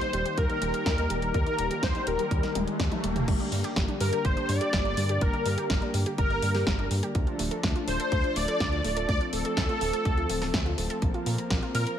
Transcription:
Already playing: D#3 G3 A#3 G4 C5, riser
0.01 D#4, closed hi-hat
0.13 D#1 G3, closed hi-hat
0.25 G4, closed hi-hat
0.37 D#2 G3 A#4, kick, closed hi-hat
0.50 D#4, closed hi-hat
0.62 D#1 G3, closed hi-hat
0.74 G4, closed hi-hat
0.86 D#2 G3, kick, snare, closed hi-hat
0.98 D#4, closed hi-hat
1.10 D#1 G3, closed hi-hat
1.22 G4, closed hi-hat
1.34 D#2 G3 A#4, kick, closed hi-hat
1.46 D#4, closed hi-hat
1.58 D#1 G3, closed hi-hat
1.71 G4, closed hi-hat
1.83 D#2 G3 C5, kick, snare, closed hi-hat
1.95 D#4, closed hi-hat
2.07 D#1 G3 A#4, closed hi-hat
2.19 G4, closed hi-hat
2.31 D#2 G3, kick, closed hi-hat
2.43 D#4, snare, closed hi-hat
2.55 D#1 G3, closed hi-hat, high tom
2.67 G4, closed hi-hat
2.80 D#2 G3, kick, snare, closed hi-hat, mid tom
2.92 D#4, closed hi-hat, mid tom
3.04 D#1 G3, closed hi-hat
3.16 G4, closed hi-hat, mid tom
3.28 G1 D3 G3 A#3 G4, kick, closed hi-hat, crash
3.40 D4, closed hi-hat
3.52 G2 G3, open hi-hat
3.64 G4, closed hi-hat
3.76 G1 G3, kick, snare, closed hi-hat
3.88 D4, closed hi-hat
4.00 G2 G3 A#4, open hi-hat
4.13 G4, closed hi-hat
4.25 G1 G3 C5, kick, closed hi-hat
4.37 D4, closed hi-hat
4.49 G2 G3 D5, open hi-hat
4.61 G4, closed hi-hat
4.73 G1 G3, kick, snare, closed hi-hat
4.85 D4, closed hi-hat
4.97 G2 G3, open hi-hat
5.09 G4, closed hi-hat
5.21 G1 G3 A#4, kick, closed hi-hat
5.34 D4, closed hi-hat
5.46 G2 G3, open hi-hat
5.58 G4, closed hi-hat
5.70 G1 G3, kick, snare, closed hi-hat
5.82 D4, closed hi-hat
5.94 G2 G3, open hi-hat
6.06 G4, closed hi-hat
6.18 G1 G3 A#4, kick, closed hi-hat
6.30 D4, closed hi-hat
6.42 G2 G3, open hi-hat
6.55 G4, snare, open hi-hat
6.67 G1 G3, kick, snare, closed hi-hat
6.79 D4, closed hi-hat
6.91 G2 G3, open hi-hat
7.03 G4, closed hi-hat
7.15 D2 F3 A3 D4 A4, kick, closed hi-hat
7.27 F4, closed hi-hat
7.39 D1 A3, open hi-hat
7.51 A4, closed hi-hat
7.63 D2 A3, kick, snare, closed hi-hat
7.76 F4, closed hi-hat
7.88 D1 A3 C5, open hi-hat
8.00 A4, closed hi-hat
8.12 D2 A3, kick, closed hi-hat
8.24 F4, closed hi-hat
8.36 D1 A3 D5, open hi-hat
8.48 A4, closed hi-hat
8.60 D2 A3, kick, snare, closed hi-hat
8.72 F4, closed hi-hat
8.84 D1 A3, open hi-hat
8.97 A4, closed hi-hat
9.09 D2 A3 C4 D5, kick, closed hi-hat
9.21 F4, closed hi-hat
9.33 D1 A3 A4, open hi-hat
9.45 A4, closed hi-hat
9.57 D2 A3, kick, snare, closed hi-hat
9.69 F4, closed hi-hat
9.81 D1 A3, open hi-hat
9.93 A4, closed hi-hat
10.05 D2 A3, kick, closed hi-hat
10.17 F4, closed hi-hat
10.29 D1 A3, open hi-hat
10.42 A4, snare, open hi-hat
10.54 D2 A3, kick, snare, closed hi-hat
10.66 F4, closed hi-hat
10.78 D1 A3, open hi-hat
10.90 A4, closed hi-hat
11.02 A#1 A#3 A#4, kick, closed hi-hat
11.14 F4, closed hi-hat
11.26 A#2 A#3, open hi-hat
11.38 A#5, closed hi-hat
11.50 A#1 A#3, kick, snare, closed hi-hat
11.63 F4, closed hi-hat
11.75 A#2 A#3 A#4, open hi-hat
11.87 A#5, closed hi-hat

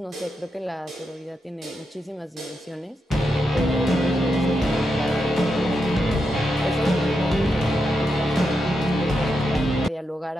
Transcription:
0.12 closed hi-hat
0.87 closed hi-hat
1.62 closed hi-hat
2.37 closed hi-hat
3.11 D1 D2 D3, kick, crash
3.56 C2 C3 C4, kick, crash
3.87 snare, crash
4.12 snare
4.33 crash
4.61 D1 D2 D3, kick, crash
5.07 crash
5.36 snare, crash
5.82 crash
5.95 A1 A2 A3, kick
6.11 D1 D2, kick, crash
6.34 D1 D2 D3
6.57 crash
6.85 snare, crash
7.31 G1 G2 G3, kick, crash
7.45 D1 D2 D3, kick
7.61 crash
8.07 crash
8.36 snare, crash
8.81 crash
9.09 D1 D2 D3, kick, crash
9.54 C2 C3 C4, kick, crash
9.84 crash

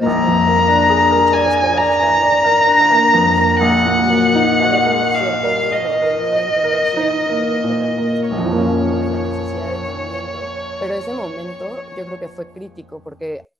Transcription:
0.06 A#1 A#5
0.27 F2
0.47 A#3
0.68 D4
0.89 G#4
1.11 A#4
1.33 D5 G#5
1.54 G#5
1.76 D5 A#5
2.00 G#5
2.22 D5
2.44 A#4
2.67 D4
2.90 A#3
3.13 F2
3.37 A#3
3.61 A#1 F#5
3.85 A#2
4.09 A#3
4.35 D#4
4.60 F#4
4.86 A#4
5.14 D#5 F5
5.43 A#4
5.71 D#5
6.01 A#4
6.32 D#5
6.64 A#4
6.96 D#4
7.29 A#3
7.63 A#2
7.97 A#3
8.30 A#1 C#5
8.38 F2
8.45 F3
8.51 A#3
8.58 C#4
8.64 F4

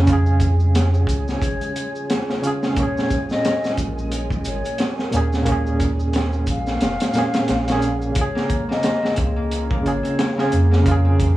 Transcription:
Already playing: F2 C#3 G#3 C#4 F4 G#4 C#5 G#5
0.03 C#3 C#4, closed hi-hat, maracas
0.08 F4, kick
0.13 G#4
0.26 maracas
0.40 kick, closed hi-hat, maracas
0.60 maracas
0.75 snare, closed hi-hat, maracas
0.94 maracas
1.07 C#2 C#5, kick, closed hi-hat, maracas
1.28 snare, maracas
1.42 G#1, kick, closed hi-hat, maracas
1.61 closed hi-hat, maracas
1.76 closed hi-hat, maracas
1.95 maracas
2.10 snare, closed hi-hat, maracas
2.30 snare
2.42 C#3 C#4 F4, closed hi-hat, maracas
2.47 G#4
2.63 snare, maracas
2.74 A#2 A#3 A#4, kick, closed hi-hat, maracas
2.78 C#4 C#5
2.83 G#4
2.97 snare, maracas
3.11 kick, closed hi-hat, maracas
3.30 D#5, snare, maracas
3.44 snare, closed hi-hat, maracas
3.64 snare, maracas
3.77 A#1, kick, closed hi-hat, maracas
3.98 maracas
4.12 closed hi-hat, maracas
4.31 kick, maracas
4.45 G#1 C#5, closed hi-hat, maracas
4.65 closed hi-hat, maracas
4.78 snare, closed hi-hat, maracas
4.99 snare
5.12 D#2 A#2 A#3 C#4, closed hi-hat, maracas
5.17 G#4
5.32 snare, maracas
5.43 A#2 A#3, closed hi-hat, maracas
5.47 C#4, kick
5.52 G#4
5.66 maracas
5.80 kick, closed hi-hat, maracas
5.99 maracas
6.13 snare, closed hi-hat, maracas
6.33 maracas
6.47 A#1 F5, kick, closed hi-hat, maracas
6.67 snare, maracas
6.81 F1, snare, closed hi-hat, maracas
7.00 snare, closed hi-hat, maracas
7.14 A#2 A#3 C#4, snare, closed hi-hat, maracas
7.18 G#4
7.34 snare, closed hi-hat, maracas
7.48 A#1, snare, closed hi-hat, maracas
7.67 A#2 A#3 C#4, snare, closed hi-hat, maracas
7.72 G#4
7.82 closed hi-hat, maracas
8.02 maracas
8.12 C#3 C#4 F4 G#4 C#5 F5 C6, closed hi-hat
8.16 F4 C#5, kick
8.21 G#4
8.35 A#3, snare
8.50 kick, closed hi-hat
8.69 A#3 D#5, snare
8.83 snare, closed hi-hat
9.03 C4, snare
9.16 C#2, kick, closed hi-hat
9.36 A#3
9.52 closed hi-hat
9.70 A#3, kick
9.83 G#1 C#3 F4 C#5, closed hi-hat
9.88 G#4
10.03 C4, closed hi-hat
10.19 snare, closed hi-hat
10.36 C#3 A#3 F4, snare
10.41 G#4
10.52 F2, closed hi-hat
10.71 A#3, snare
10.82 C#3 C#5
10.86 F4, kick, closed hi-hat
10.91 G#4
11.05 C4
11.20 kick, closed hi-hat

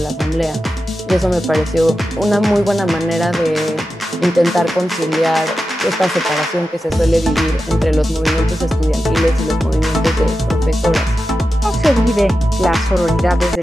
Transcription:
Already playing: A2 A4 E5 B5, riser
0.10 E3 A3 C4 A4, closed hi-hat
0.20 A3, kick, clap, closed hi-hat
0.32 A4, closed hi-hat
0.43 A3, open hi-hat
0.54 E3 A3 A4, closed hi-hat, mid tom
0.65 A3, kick, clap, closed hi-hat
0.77 C4, closed hi-hat
0.87 A3, open hi-hat
0.99 A4, closed hi-hat
1.10 A3, kick, clap, closed hi-hat
1.22 E3 A3 A4, closed hi-hat, mid tom
1.32 A3, open hi-hat
1.44 C4, closed hi-hat
1.55 E3 A3 A4, kick, clap, closed hi-hat
1.66 A4, closed hi-hat
1.77 A3, open hi-hat
1.89 E3 A3 A4, closed hi-hat, mid tom
1.99 A3, kick, clap, closed hi-hat
2.11 C4, closed hi-hat
2.22 A3, open hi-hat
2.33 E3 A3 A4, closed hi-hat
2.44 A3, kick, clap, closed hi-hat
2.56 A3, closed hi-hat, mid tom
2.67 A3, open hi-hat
2.78 C4, closed hi-hat
2.89 A3, kick, clap, closed hi-hat
3.01 A4, closed hi-hat
3.11 A3, open hi-hat
3.23 A3, closed hi-hat, mid tom
3.34 E3 A3 A4, kick, clap, closed hi-hat
3.46 C4, closed hi-hat
3.56 A3, clap, open hi-hat
3.68 E3 A3 A4, closed hi-hat
3.79 A3, kick, clap, closed hi-hat
3.90 A3, closed hi-hat, mid tom
4.01 A3, clap, open hi-hat
4.13 E3 A3 C4 A4, closed hi-hat
4.23 E3 A3 A4, kick, clap, closed hi-hat
4.35 C4, closed hi-hat
4.46 A3, clap, open hi-hat
4.57 E3 A3 A4, closed hi-hat, mid tom
4.68 A3, kick, clap, closed hi-hat
4.80 A3, closed hi-hat
4.91 A3, clap, open hi-hat
5.02 E3 A3 C4 A4, closed hi-hat
5.13 E3 A3 A4, kick, clap, closed hi-hat
5.25 C4, clap, closed hi-hat, mid tom
5.35 A3, clap, open hi-hat
5.47 E3 A3 A4, clap, closed hi-hat
5.58 E3 A3 A4, kick, clap, closed hi-hat
5.69 C4, clap, closed hi-hat
5.80 A3, clap, open hi-hat
5.92 E3 A3 A4, clap, closed hi-hat, mid tom
6.02 E3 A3 A4, kick, clap, closed hi-hat
6.08 clap
6.14 C4, clap, closed hi-hat
6.20 clap
6.25 E3 A3 A4, clap, open hi-hat
6.31 clap
6.37 C4, clap, closed hi-hat
6.42 clap
6.47 high tom
6.59 high tom
6.81 mid tom
6.92 E3 A3 A4, kick, closed hi-hat, crash, impact
7.04 A1 A3, closed hi-hat, mid tom
7.14 A1 A3, open hi-hat
7.26 A1 E3 A3 C4 A4, closed hi-hat
7.37 A3, kick, clap, closed hi-hat
7.48 A1 A4, closed hi-hat
7.59 A3, open hi-hat
7.64 E5
7.71 A1 E3 A3 A4, closed hi-hat, mid tom
7.82 A3 B5, kick, closed hi-hat
7.93 A1 C4, closed hi-hat
8.04 A1 A3, open hi-hat
8.16 A1 A4, closed hi-hat
8.26 A3, kick, clap, closed hi-hat
8.38 A1 E3 A3 A4, closed hi-hat, mid tom
8.49 A3, open hi-hat
8.60 A1 C4, closed hi-hat
8.71 E3 A3 A4, kick, closed hi-hat
8.83 A1 A4, closed hi-hat
8.93 A1 A3, open hi-hat
9.05 A1 E3 A3 A4, closed hi-hat, mid tom
9.16 A3, kick, clap, closed hi-hat
9.28 A1 C4, closed hi-hat
9.38 A3, open hi-hat
9.50 A1 E3 A3 A4, closed hi-hat
9.61 A3, kick, closed hi-hat
9.72 A1 A3, closed hi-hat, mid tom
9.83 A1 A3, clap, open hi-hat
9.95 A1 E3 A3 C4 A4, closed hi-hat
10.05 A3, kick, clap, closed hi-hat
10.17 A1 E3 A3 A4, closed hi-hat
10.28 A3, open hi-hat
10.40 A1 A3, closed hi-hat, mid tom
10.50 E3 A3 A4, kick, closed hi-hat
10.62 A1 C4, closed hi-hat
10.73 A1 A3, open hi-hat
10.84 A1 E3 A3 A4, closed hi-hat
10.95 A3, kick, clap, closed hi-hat
11.07 A1 A3, closed hi-hat, mid tom
11.17 A3, open hi-hat
11.29 A1 E3 A3 C4 A4, closed hi-hat
11.40 A3, kick, closed hi-hat
11.52 A1 A4, closed hi-hat
11.62 A1 A3, open hi-hat
11.74 A1 A3, closed hi-hat, mid tom
11.85 A3, kick, clap, closed hi-hat
11.96 A1 E3 A3 C4 A4, closed hi-hat
12.07 A3, open hi-hat
12.19 A1 A4, closed hi-hat
12.29 E3 A3 A4, kick, closed hi-hat
12.41 A1 A3, closed hi-hat, mid tom
12.52 A1 A3, open hi-hat
12.63 A1 E3 A3 C4 A4, closed hi-hat
12.74 A3, kick, clap, closed hi-hat
12.86 A1 A4, closed hi-hat
12.97 A3, open hi-hat
13.08 A1 E3 A3 A4, closed hi-hat, mid tom
13.19 A3, kick, closed hi-hat
13.31 A1 C4, closed hi-hat
13.41 A1 E4, clap, open hi-hat

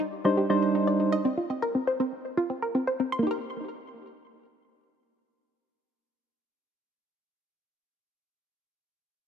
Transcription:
0.00 D#4
0.25 G3 D4 D#4 C5
0.37 G4
0.50 G3 D4 D#4 C5
0.62 C5
0.75 D#4
0.87 D5
1.00 D#4
1.12 D#5
1.25 C4
1.37 F4
1.50 C4
1.62 A#4
1.75 C4
1.87 C5
2.00 C4
2.37 F4
2.50 C4
2.62 A#4
2.75 C4
2.87 C5
3.00 C4
3.12 C6
3.19 A#3
3.23 D#4 G4
3.31 A#4

